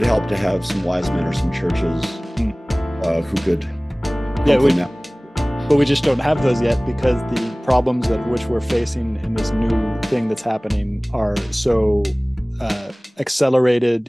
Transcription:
0.02 1.00 A#1 loud
0.02 1.01 F3 medium
0.02 1.03 A3 medium
0.02 1.03 C4 medium
0.02 1.04 D4 loud
0.02 kick loud
0.02 closed hi-hat loud
0.37 closed hi-hat soft
0.70 snare loud
0.70 snare medium
0.70 closed hi-hat medium
1.02 1.66 C2 medium
1.02 1.59 F3 medium
1.02 1.59 G3 medium
1.02 1.60 A#3 medium
1.02 1.60 D4 loud
1.37 kick loud
1.37 closed hi-hat loud
1.69 2.01 A#1 medium
1.69 2.45 F3 medium
1.69 2.46 G3 medium
1.69 2.46 A#3 medium
1.69 2.47 E4 medium
1.69 kick medium
2.03 snare loud
2.03 snare medium
2.03 closed hi-hat medium
2.23 snare soft
2.37 kick medium
2.37 closed hi-hat medium
2.69 3.86 D2 loud
2.69 3.69 F3 medium
2.69 3.70 A3 medium
2.69 3.70 C4 medium
2.69 3.70 E4 loud
2.69 kick loud
2.69 closed hi-hat loud
3.04 closed hi-hat soft
3.36 snare loud
3.36 snare medium
3.36 closed hi-hat medium
3.90 4.03 A1 medium
4.03 4.37 G1 loud
4.03 4.30 F3 medium
4.03 4.30 A3 medium
4.03 4.31 A#3 medium
4.03 4.31 D4 loud
4.03 closed hi-hat loud
4.35 4.68 A1 medium
4.35 5.12 F3 medium
4.35 5.12 A3 medium
4.35 5.13 A#3 medium
4.35 5.13 D4 loud
4.35 kick medium
4.70 snare loud
4.70 snare medium
4.70 closed hi-hat medium
5.04 closed hi-hat medium
5.36 6.33 A#1 loud
5.36 6.34 F3 medium
5.36 6.36 A3 medium
5.36 6.37 C4 medium
5.36 6.37 D4 loud
5.36 kick loud
5.36 closed hi-hat loud
5.71 closed hi-hat soft
6.03 snare loud
6.03 snare medium
6.03 closed hi-hat medium
6.35 7.00 C2 medium
6.35 6.92 F3 loud
6.35 6.92 G3 medium
6.35 6.93 A#3 medium
6.35 6.93 D4 loud
6.70 kick medium
6.70 closed hi-hat loud
7.02 7.34 A#1 medium
7.02 7.79 F3 medium
7.02 7.79 G3 medium
7.02 7.80 A#3 medium
7.02 7.80 E4 medium
7.02 kick medium
7.36 snare loud
7.36 snare medium
7.36 closed hi-hat medium
7.70 kick loud
7.70 closed hi-hat medium
8.02 9.19 D2 loud
8.02 9.02 F3 medium
8.02 9.03 A3 medium
8.02 9.03 C4 medium
8.02 9.04 E4 loud
8.02 kick loud
8.02 closed hi-hat loud
8.37 closed hi-hat soft
8.70 snare loud
8.70 snare medium
8.70 closed hi-hat medium
9.24 9.36 A1 loud
9.36 9.70 G1 loud
9.36 9.63 F3 medium
9.36 9.63 A3 medium
9.36 9.64 A#3 medium
9.36 9.64 D4 loud
9.36 closed hi-hat loud
9.69 10.01 A1 medium
9.69 10.45 F3 medium
9.69 10.46 A3 medium
9.69 10.46 A#3 medium
9.69 10.47 D4 loud
9.69 kick medium
10.03 snare loud
10.03 snare medium
10.03 closed hi-hat medium
10.38 closed hi-hat medium
10.70 11.66 A#1 loud
10.70 kick loud
10.70 closed hi-hat loud
11.04 closed hi-hat soft
11.36 snare loud
11.36 snare medium
11.36 closed hi-hat medium
11.71 12.33 C2 medium
12.05 closed hi-hat medium
12.37 12.68 A#1 medium
12.70 snare loud
12.70 snare medium
12.70 closed hi-hat medium
12.90 snare soft
13.04 closed hi-hat medium

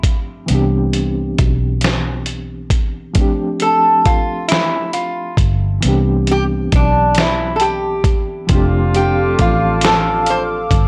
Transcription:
0.00 0.44 F3 medium
0.00 0.45 A3 medium
0.00 0.46 C4 medium
0.00 0.47 D4 medium
0.00 0.48 G4 medium
0.00 kick medium
0.00 closed hi-hat medium
0.04 0.45 G1 medium
0.46 3.10 E3 medium
0.46 3.11 B3 medium
0.46 closed hi-hat medium
0.50 1.35 C2 loud
0.50 3.13 C4 medium
0.50 3.14 D4 medium
0.55 3.15 G4 medium
0.93 closed hi-hat soft
1.38 3.16 B1 medium
1.38 kick medium
1.38 closed hi-hat soft
1.81 snare loud
1.81 closed hi-hat medium
2.26 closed hi-hat soft
2.70 kick medium
2.70 closed hi-hat medium
3.14 4.06 F1 loud
3.14 5.78 F3 medium
3.14 5.78 A3 medium
3.14 5.80 C4 medium
3.14 kick medium
3.14 closed hi-hat medium
3.19 5.80 D4 medium
3.19 5.81 G4 medium
3.60 4.07 A4 medium
3.60 closed hi-hat soft
4.05 5.35 A1 medium
4.05 4.48 F4 medium
4.05 kick medium
4.05 closed hi-hat soft
4.48 4.93 E4 medium
4.48 snare loud
4.48 closed hi-hat medium
4.93 5.35 F4 medium
4.93 closed hi-hat soft
5.37 5.79 G1 medium
5.37 kick medium
5.37 closed hi-hat medium
5.81 8.44 E3 medium
5.81 8.45 B3 medium
5.81 8.46 C4 medium
5.81 closed hi-hat medium
5.85 6.69 C2 loud
5.85 8.47 D4 medium
5.85 8.48 G4 medium
6.27 closed hi-hat soft
6.31 6.43 G4 loud
6.72 8.46 B1 medium
6.72 7.19 D4 medium
6.72 kick medium
6.72 closed hi-hat soft
7.15 snare loud
7.15 closed hi-hat medium
7.20 7.57 E4 medium
7.56 7.62 A4 medium
7.56 closed hi-hat soft
7.61 8.02 G4 medium
8.04 kick medium
8.04 closed hi-hat medium
8.47 9.35 F1 loud
8.47 10.88 F3 medium
8.47 8.56 G3 soft
8.47 10.68 C4 medium
8.47 10.68 D4 medium
8.47 10.68 F4 medium
8.47 10.88 A4 medium
8.47 10.88 F5 medium
8.47 10.88 D6 medium
8.47 kick medium
8.47 closed hi-hat medium
8.51 10.88 C4 medium
8.51 10.88 D4 medium
8.51 10.88 G4 medium
8.56 10.88 A3 medium
8.95 9.41 G4 medium
8.95 closed hi-hat soft
9.39 10.68 A1 medium
9.39 9.86 F4 medium
9.39 kick medium
9.39 closed hi-hat soft
9.81 10.30 A4 medium
9.81 snare loud
9.81 closed hi-hat medium
10.26 10.42 C5 medium
10.26 closed hi-hat medium
10.71 10.88 G1 medium
10.71 kick medium
10.71 closed hi-hat medium

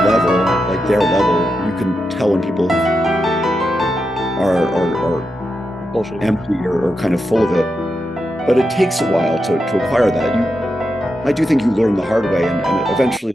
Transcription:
0.00 0.52 A#1 medium
0.00 0.12 C#4 medium
0.00 0.13 E4 medium
0.00 0.11 D#5 loud
0.00 0.53 E5 loud
0.00 0.52 F#5 loud
0.00 0.09 D#6 loud
0.00 0.53 E6 loud
0.00 0.53 F#6 loud
0.09 0.46 F#3 medium
0.09 0.45 C#4 medium
0.09 0.46 E4 medium
0.09 0.30 D#5 medium
0.09 0.30 D#6 loud
0.28 0.47 C#5 medium
0.28 0.48 C#6 loud
0.47 0.84 B1 medium
0.47 1.00 B4 medium
0.47 1.03 B5 loud
0.83 1.19 A3 medium
0.83 1.18 D#4 medium
1.00 1.21 A4 medium
1.00 1.22 A5 loud
1.19 1.55 F#3 medium
1.19 1.56 A3 medium
1.19 1.56 D#4 medium
1.19 2.65 B4 medium
1.19 2.69 B5 loud
1.59 1.95 F#2 medium
1.96 2.30 A3 medium
1.96 2.31 D#4 medium
2.35 2.67 F#3 medium
2.35 2.67 A3 medium
2.35 2.67 D#4 medium
2.70 3.07 E2 medium
2.70 2.88 E4 medium
2.70 2.88 E5 loud
2.85 3.05 F#4 medium
2.85 3.06 F#5 loud
3.04 3.41 G3 medium
3.04 3.42 E4 medium
3.04 3.24 G4 medium
3.04 3.25 G5 loud
3.24 3.44 A4 medium
3.24 3.44 A5 loud
3.43 3.78 E3 medium
3.43 3.78 G3 soft
3.43 3.79 E4 medium
3.43 3.62 B4 medium
3.43 3.63 B5 loud
3.60 3.79 C5 medium
3.60 3.80 C6 medium
3.80 4.17 C2 medium
3.80 3.98 A4 medium
3.80 3.99 A5 loud
3.97 4.17 G4 medium
3.97 4.17 G5 medium
4.16 4.54 G3 medium
4.16 4.54 E4 medium
4.16 4.55 A4 medium
4.16 4.57 A5 medium
4.56 4.95 E3 soft
4.56 4.95 G3 soft
4.56 4.95 E4 soft
4.56 4.76 G4 medium
4.56 4.77 G5 medium
4.75 4.96 A4 medium
4.75 4.97 A5 medium
4.95 5.36 B1 medium
4.95 7.15 B4 medium
4.95 7.18 B5 medium
5.39 5.77 G3 soft
5.39 5.77 E4 medium
5.81 6.17 E3 soft
5.81 6.17 G3 soft
5.81 6.17 E4 soft
6.19 6.58 B1 medium
6.59 6.95 F#3 soft
6.59 6.95 F#4 medium
6.99 7.35 D#3 soft
6.99 7.35 F#3 soft
6.99 7.35 F#4 soft
7.35 7.78 E2 medium
7.35 7.57 G4 medium
7.35 7.54 B4 medium
7.55 8.15 B4 medium
7.55 8.19 D5 medium
7.76 8.15 E3 soft
7.76 8.16 G3 soft
7.76 8.16 E4 medium
8.16 8.57 E3 soft
8.16 8.57 G3 soft
8.16 8.57 E4 soft
8.16 8.38 B4 medium
8.16 8.39 E5 medium
8.39 8.60 D5 medium
8.39 8.60 F#5 medium
8.59 9.00 B2 medium
8.59 8.79 E5 medium
8.59 8.80 G5 medium
8.78 9.00 D5 medium
8.78 9.00 F#5 medium
8.99 9.38 E3 soft
8.99 9.38 G3 soft
8.99 9.39 E4 soft
8.99 9.20 B4 medium
8.99 9.18 E5 medium
9.19 9.40 E5 medium
9.19 9.41 G5 medium
9.40 9.78 E3 soft
9.40 9.78 G3 soft
9.40 9.78 E4 soft
9.40 9.60 D5 medium
9.40 9.61 F#5 medium
9.60 9.80 C5 medium
9.60 9.81 E5 medium
9.80 10.20 F#1 medium
9.80 9.99 B4 medium
9.80 10.00 D#5 medium
10.01 10.21 D#5 medium
10.01 10.22 F#5 medium
10.20 10.59 A3 medium
10.20 10.60 B3 medium
10.20 10.41 C5 medium
10.20 10.41 E5 medium
10.42 10.60 B4 medium
10.42 10.62 D#5 medium
10.62 10.99 A3 soft
10.62 10.99 B3 soft
10.62 10.82 F#4 medium
10.62 10.82 B4 medium
10.80 11.00 C5 medium
10.80 11.01 E5 medium
11.01 11.42 B1 medium
11.01 11.80 B4 soft
11.01 11.84 D#5 medium
11.43 11.81 A3 soft
11.43 11.81 B3 medium
11.83 12.21 A3 soft
11.83 12.22 B3 soft
11.83 12.04 F#4 medium
11.83 12.04 B4 medium
12.03 12.23 A4 medium
12.03 12.24 C5 medium
12.23 12.65 G1 medium
12.23 12.44 B4 medium
12.23 12.45 D5 medium
12.43 12.65 C5 medium
12.43 12.65 E5 medium
12.64 13.04 G3 soft
12.64 13.04 B3 soft
12.64 13.04 E4 soft
12.64 12.85 G5 medium
12.64 12.86 B5 loud
12.86 13.06 F#5 medium
12.86 13.07 A5 medium
13.06 13.17 G3 soft
13.06 13.17 B3 soft
13.06 13.17 E4 soft
13.06 13.17 E5 medium
13.06 13.17 G5 medium

